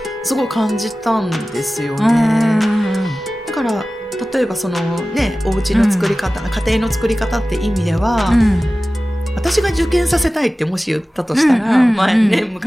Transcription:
Already playing: harp A4 B4 C#5
0.05 harp G#4, closed hi-hat
0.26 closed hi-hat
0.38 harp B4
0.69 harp F#4, closed hi-hat
0.90 closed hi-hat
1.33 clap, closed hi-hat
1.40 closed hi-hat
1.48 closed hi-hat
1.55 harp G#4, open hi-hat
1.76 harp G#4, closed hi-hat
1.98 closed hi-hat
2.09 harp B4, closed hi-hat
2.41 harp C#5, closed hi-hat
2.62 clap, closed hi-hat
2.83 harp B4
2.95 closed hi-hat
3.05 harp B4
3.26 harp A4, closed hi-hat
3.48 harp G#4, closed hi-hat
3.69 closed hi-hat
3.81 harp B4
4.12 harp F#4, closed hi-hat
4.33 closed hi-hat
4.76 clap, closed hi-hat
4.98 harp G#4, closed hi-hat
5.19 808-style bass G#1, harp G#4, kick, closed hi-hat
5.41 closed hi-hat
5.51 harp B4, closed hi-hat
5.83 harp C#5, closed hi-hat
6.05 clap, closed hi-hat
6.26 808-style bass G#1, harp B4, kick
6.37 closed hi-hat
6.47 harp B4
6.69 808-style bass G#1, harp A4, kick, closed hi-hat
6.90 808-style bass G#1, harp G#4, kick, closed hi-hat
7.12 closed hi-hat
7.23 harp B4
7.55 harp F#4, closed hi-hat
7.76 808-style bass G#2, closed hi-hat
7.98 808-style bass G#1, kick
8.19 clap, closed hi-hat
8.26 closed hi-hat
8.30 808-style bass G#1, kick, closed hi-hat
8.40 808-style bass D#2, harp G#4, kick, open hi-hat
8.62 808-style bass C#2, harp G#4, kick, closed hi-hat
8.83 closed hi-hat
8.94 harp B4, closed hi-hat
9.26 harp C#5, closed hi-hat
9.48 808-style bass B1, clap, closed hi-hat
9.59 808-style bass C#2
9.69 808-style bass C#2, harp B4, kick
9.80 closed hi-hat
9.90 808-style bass B1, harp B4
10.02 808-style bass C#2
10.12 808-style bass C#2, harp A4, kick, closed hi-hat

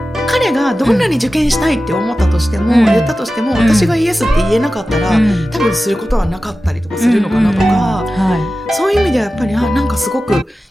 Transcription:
Already playing: upright bass E1, ukulele D4 E4 B4, resonator guitar played with a steel bar B4 D5
0.15 ukulele D4 E4 G4 B4, resonator guitar played with a steel bar B4 D5
0.56 ukulele D4 E4 B4
0.83 upright bass B1
1.23 upright bass B1
1.50 ukulele D4 E4 G4 B4
1.91 ukulele D4 E4 B4
2.18 upright bass D2, ukulele D4 F4 A4 C5
2.58 ukulele D4 F4 C5
2.86 ukulele D4 F4 A4 C5, resonator guitar played with a steel bar C5 E5
3.26 ukulele D4 F4, resonator guitar played with a steel bar B4 D5
3.52 upright bass A1, resonator guitar played with a steel bar C5
3.56 resonator guitar played with a steel bar A4
3.93 upright bass A1
4.20 ukulele D4 F4 A4 C5, resonator guitar played with a steel bar C5 E5
4.60 ukulele D4 F4 C5
4.87 upright bass A#1, ukulele D4 F4 A#4
4.91 resonator guitar played with a steel bar A#4 D5
5.29 ukulele D4 F4
5.55 ukulele D4 F4 A#4
5.60 resonator guitar played with a steel bar A#4 D5
5.95 ukulele D4 F4
6.23 upright bass F2
6.64 upright bass F2
6.90 ukulele D4 F4 A4 A#4
7.30 upright bass A1, ukulele D4 F4 A4
7.45 upright bass G1
7.58 upright bass G1, ukulele D4 F#4 G4 B4, resonator guitar played with a steel bar F#5 A5
7.98 ukulele D4 F#4 B4
8.26 ukulele D4 F#4 G4 B4
8.66 ukulele D4 B4, resonator guitar played with a steel bar E5 G5
8.93 upright bass D2, resonator guitar played with a steel bar D5 G5
9.33 upright bass D2
9.60 ukulele D4 G4 B4
10.01 ukulele D4 B4
10.28 upright bass C2, ukulele C4 E4 G4
10.32 resonator guitar played with a steel bar C5 F#5

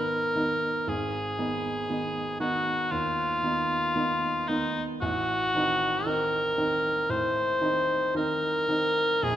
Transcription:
Already playing: grand piano G#1 D#3 B3 D#4, cor anglais A#4
0.35 grand piano D#3 B3 D#4
0.87 grand piano G#1, cor anglais G#4
1.38 grand piano D#3 B3 D#4
1.89 grand piano D#3 B3 D#4
2.40 grand piano D#3 B3 D#4, cor anglais F#4
2.91 grand piano D#2, cor anglais F4
3.43 grand piano D#3 B3 D#4
3.95 grand piano D#3 B3 D#4
4.48 grand piano D#3 B3 D#4, cor anglais D#4
5.01 grand piano A1, cor anglais F#4
5.55 grand piano D#3 C4 D#4
6.06 grand piano D#3 C4 D#4, cor anglais A#4
6.57 grand piano D#3 C4 D#4
7.10 grand piano A2, cor anglais C5
7.61 grand piano D#3 C4 D#4
8.14 grand piano D#3 C4 D#4, cor anglais A#4
8.68 grand piano D#3 C4 D#4
9.23 grand piano A#1, cor anglais G#4

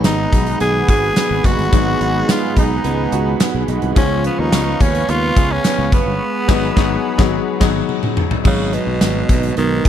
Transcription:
Already playing: overdriven electric guitar G#2 D#3 G#3 D#4, grand piano F#3 G#3 B3 D#4 F#4, clean electric guitar D#4, analog synth pad G#4 F#5 B5
0.04 fretless electric bass G#1, clean electric guitar B3, tenor saxophone D#4, snare, closed hi-hat, tambourine
0.32 fretless electric bass B1, clean electric guitar D#4, kick, closed hi-hat
0.47 closed hi-hat
0.60 fretless electric bass B1, overdriven electric guitar G#2 D#3 G#3, clean electric guitar B3, tenor saxophone G#4, closed hi-hat
0.88 fretless electric bass G#1, clean electric guitar F#4, tenor saxophone G#4, kick, closed hi-hat
1.16 overdriven electric guitar G#2 D#3 G#3, clean electric guitar B3, snare, closed hi-hat, tambourine
1.31 fretless electric bass G#1
1.44 fretless electric bass F#1, clean electric guitar D#4, tenor saxophone F#4, kick, closed hi-hat
1.59 fretless electric bass G1, closed hi-hat
1.72 fretless electric bass G#1, overdriven electric guitar G#2 D#3 G#3, grand piano F#3 G#3 B3 D#4 F#4, clean electric guitar B3, kick, closed hi-hat
2.01 fretless electric bass G#1, clean electric guitar D#4, closed hi-hat
2.28 overdriven electric guitar G#2 D#3 G#3, clean electric guitar B3, tenor saxophone F4, snare, closed hi-hat, tambourine
2.57 fretless electric bass B1, clean electric guitar D#4, tenor saxophone D#4, kick, closed hi-hat
2.84 fretless electric bass C#2, overdriven electric guitar G#2 D#3 G#3, clean electric guitar B3, closed hi-hat
3.12 fretless electric bass C#2, clean electric guitar F#4, closed hi-hat
3.40 overdriven electric guitar G#2 D#3 G#3, clean electric guitar B3, snare, closed hi-hat, tambourine
3.54 fretless electric bass B1
3.68 fretless electric bass B1, clean electric guitar D#4, closed hi-hat
3.82 fretless electric bass C2, closed hi-hat
3.95 fretless electric bass C#2, overdriven electric guitar C#3 G#3 C#4, grand piano F3 G#3 B3 C#4 F4, clean electric guitar F3, tenor saxophone C#4, analog synth pad B4 F5 C#6, kick, closed hi-hat
4.24 tenor saxophone B3, clean electric guitar C#4, closed hi-hat
4.39 fretless electric bass D#2, tenor saxophone D#4
4.52 fretless electric bass C#2, overdriven electric guitar C#3 G#3 C#4, clean electric guitar B3, snare, closed hi-hat, tambourine
4.80 fretless electric bass D#2, clean electric guitar C#4, tenor saxophone C#4, kick, closed hi-hat
4.95 closed hi-hat
5.08 fretless electric bass D#2, overdriven electric guitar C#3 G#3 C#4, clean electric guitar B3, tenor saxophone F4, closed hi-hat
5.36 fretless electric bass C#2, clean electric guitar G#4, kick, closed hi-hat
5.52 tenor saxophone C#4
5.64 overdriven electric guitar C#3 G#3 C#4, clean electric guitar B3, snare, closed hi-hat, tambourine
5.78 fretless electric bass C#2
5.92 fretless electric bass F#1, tenor saxophone B3, clean electric guitar C#4, kick, closed hi-hat
6.06 fretless electric bass G1
6.21 analog synth pad G#4 F#5 B5
6.48 fretless electric bass G#1, overdriven electric guitar G#2 D#3 G#3, grand piano F#3 G#3 B3 D#4 F#4, kick, snare, crash
6.75 fretless electric bass G#1, overdriven electric guitar G#2 D#3 G#3, grand piano F#3 G#3 B3 D#4 F#4, kick, snare
7.18 fretless electric bass G#1, overdriven electric guitar G#2 D#3 G#3, grand piano F#3 G#3 B3 D#4 F#4, kick, snare
7.60 fretless electric bass G#1, overdriven electric guitar G#2 D#3 G#3, grand piano F#3 G#3 B3 D#4 F#4, kick, snare, crash
7.89 high tom
8.03 mid tom
8.17 mid tom
8.31 floor tom
8.44 fretless electric bass G#1, overdriven electric guitar G#2 D#3, tenor saxophone C#3, grand piano F#3 G#3 B3 D#4 F#4, clean electric guitar F#3, kick, crash
8.48 overdriven electric guitar G#3
8.73 tenor saxophone B2, clean electric guitar D#4, closed hi-hat
8.87 fretless electric bass B1
9.01 fretless electric bass G#1, clean electric guitar B3, snare, closed hi-hat, tambourine
9.29 fretless electric bass B1, clean electric guitar D#4, kick, closed hi-hat
9.43 closed hi-hat
9.56 fretless electric bass B1, overdriven electric guitar G#2 D#3 G#3, tenor saxophone D#3, clean electric guitar B3, closed hi-hat
9.85 closed hi-hat

